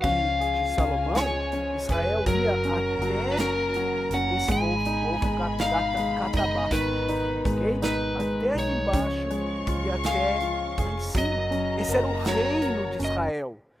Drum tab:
CC |x-----|------|------|------|
HH |-xxxxx|xxxxxx|xxxxxx|xxxxxx|
SD |---o--|---o--|---o--|---o--|
BD |o-o--o|o-----|o-o--o|o-o---|

CC |------|------|
HH |xxxxxx|xxxxxx|
SD |---o--|---o--|
BD |o-o--o|o-----|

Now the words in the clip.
de, de Salomão, Israel ia até esse golfo, o golfo Catabá, ok? Até aqui embaixo e até lá em cima. Esse era o reino de Israel